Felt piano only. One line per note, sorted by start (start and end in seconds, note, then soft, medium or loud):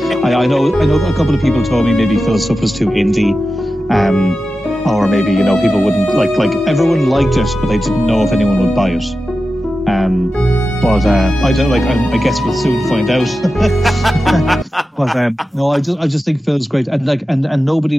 0.02 0.29 E4 medium
0.38 0.65 F#4 medium
0.73 1.29 G#4 medium
1.44 1.72 D#4 medium
1.80 2.08 C#4 medium
2.16 2.71 A#3 medium
2.87 3.15 F#4 medium
3.23 3.50 E4 medium
3.58 3.86 F#4 medium
3.93 4.49 G#4 medium
4.65 4.93 D#4 medium
5.01 5.29 C#4 medium
5.37 5.92 B3 medium
6.08 6.36 F#4 medium
6.43 6.71 E4 medium
6.79 7.07 F#4 medium
7.15 7.70 G#4 medium
7.86 8.14 D#4 medium
8.21 8.49 C#4 medium
8.57 9.13 B3 medium
9.28 9.56 F#4 medium
9.64 9.92 E4 medium
9.99 10.27 F#4 medium
10.34 10.90 G#4 medium
11.06 11.34 D#4 medium
11.41 11.69 C#4 medium
11.77 12.33 B3 medium
12.48 12.76 F#4 medium
12.84 13.12 E4 medium
13.19 13.47 F#4 medium
13.55 14.11 G#4 medium
14.26 14.54 D#4 medium